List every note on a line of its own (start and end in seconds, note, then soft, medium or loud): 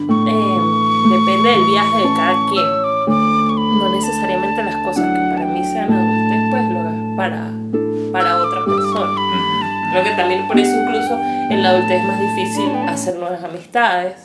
0.00 0.12 G2 medium
0.00 0.12 D3 soft
0.00 1.31 B3 soft
0.00 1.93 D4 medium
0.09 3.11 A2 soft
0.09 2.53 C#6 medium
0.56 1.53 E3 soft
1.04 4.37 A3 soft
1.54 3.11 E3 soft
2.04 3.13 C#4 soft
2.04 3.49 A5 medium
2.56 3.13 C#5 medium
2.56 2.85 E6 medium
2.84 3.07 D6 medium
3.07 5.93 D2 soft
3.07 3.51 D6 medium
3.49 3.59 C#6 soft
3.57 3.95 B5 medium
3.95 4.05 B5 soft
4.04 4.98 A5 medium
4.96 5.93 F#3 soft
4.96 7.72 D4 soft
4.96 7.58 E4 soft
4.96 5.39 F#5 medium
5.37 5.44 A5 soft
5.42 5.88 G5 medium
5.88 8.71 A2 soft
5.88 7.23 A5 medium
7.73 10.53 D4 soft
7.73 10.34 E4 soft
7.73 9.93 A4 soft
8.20 8.46 E6 medium
8.44 8.67 D6 medium
8.66 11.54 G2 soft
8.66 8.79 D6 medium
8.78 8.86 E6 medium
8.85 8.94 D6 medium
8.92 9.01 C#6 medium
9.00 9.19 D6 medium
9.17 9.63 B5 medium
9.62 10.51 A5 medium
10.50 13.11 B3 soft
10.50 10.60 G5 medium
10.54 13.11 D4 soft
10.54 12.90 G4 soft
10.58 11.08 F#5 medium
11.07 11.54 G5 medium
11.49 13.11 A2 soft
11.49 12.59 A5 medium
12.55 12.67 D4 soft
12.55 12.69 B5 soft
12.65 12.75 C#4 soft
12.65 12.76 A5 soft
12.73 12.85 B3 soft
12.73 12.84 G5 soft
12.82 12.93 C#4 soft
12.82 12.92 A5 medium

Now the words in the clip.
eh, depende del viaje de cada quien. No necesariamente las cosas que para mí sean adultez, pues lo es para para otra persona. Ujú, ujú. Creo que también por eso incluso en la adultez es más difícil hacer nuevas amistades.